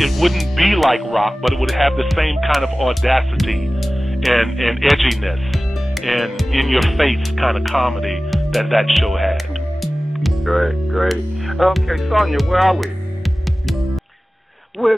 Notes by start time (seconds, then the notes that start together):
Already playing: C2 C3 G3 F#5
0.00 B2 E4 D5
0.40 closed hi-hat
0.83 D5, finger snap, closed hi-hat
1.48 C2, kick
1.69 C5, closed hi-hat
1.90 B1
2.11 C2, kick
2.35 E5
2.54 finger snap, closed hi-hat
2.97 C2, closed hi-hat
3.36 C3 G3
3.40 C2 B3 E4, kick, closed hi-hat
3.46 C#5
3.52 D5
3.83 closed hi-hat
4.25 finger snap, closed hi-hat
4.90 C2, kick
5.11 closed hi-hat
5.54 C2 G4 E5, kick
5.76 D5
5.97 E4 C5, finger snap, closed hi-hat
6.18 D4 B4
6.39 C2 C4 A4, kick, closed hi-hat
6.62 B3 G4
6.78 D3 A3
6.82 D2 E4 F#4, kick, closed hi-hat
6.88 E5
7.25 closed hi-hat
7.68 D5, finger snap, closed hi-hat
8.33 D3, kick
8.54 C#5, closed hi-hat
8.97 D2 E5, kick
9.40 D5, finger snap, closed hi-hat
9.82 D3, closed hi-hat
10.22 D3 A3
10.26 D2 E4 F#4, kick
10.31 C#5
11.11 finger snap
11.76 D2 A3 F#4, kick
11.97 C#4 A4
12.19 D4 B4
12.39 F#2 E4 C#5, kick
12.61 F#4 D5
12.83 finger snap
13.25 D2, kick
13.47 D2, kick
13.64 C3 G3
13.68 C2 D3 C4 E4 C5, kick, closed hi-hat
13.74 D5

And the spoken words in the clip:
it wouldn't be like Roc, but it would have the same kind of audacity and and edginess and in your face kind of comedy that that show had. Great, great. Okay, Sonja, where are we? We're